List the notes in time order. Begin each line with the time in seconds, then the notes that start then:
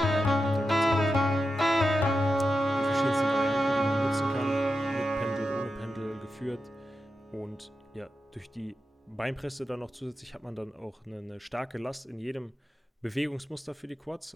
Already playing: C#2 G#2 C#3 E5
0.03 D#4, tabla tin, tabla ge
0.15 D#5
0.25 C#4, tabla na, tabla ge
0.37 G#2 C#5
0.69 E4, tabla na
0.81 E5
0.86 C#3
0.92 D#4, tabla tin, tabla ge
1.14 C#4, tabla na, tabla ge
1.25 C#5
1.29 C#3
1.59 E4, tabla na
1.69 E5
1.75 C#2 D#5
1.81 D#4 E5, tabla tin, tabla ge
2.02 G#2 C#4, tabla na, tabla ge
2.14 C#5
2.47 C#3
2.91 C#3
3.37 C#2
3.80 G#2
4.24 C#3
4.68 C#3